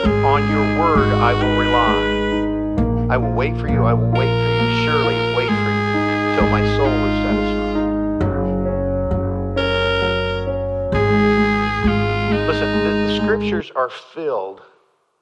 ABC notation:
X:1
M:6/8
L:1/8
Q:3/8=44
K:Abdor
V:1 name="Alto saxophone"
A2 G c2 z | z3 B3 | A3 F2 z | z3 B2 z |
A2 F E2 z |]
V:2 name="Grand piano"
A, E A, E A, E | B, F B, F B, F | A, E A, E A, E | G, D G, D G, D |
A, A, A, A, A, A, |]
V:3 name="Upright bass" clef=bass
A,,,2 A,,,4 | B,,,2 B,,,4 | A,,,2 A,,,4 | G,,,2 G,,,4 |
A,,,2 A,,,4 |]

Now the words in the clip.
On your word I will rely. I will wait for you. I will wait for you. Surely wait for you till my soul is satisfied. Listen, the, the scriptures are filled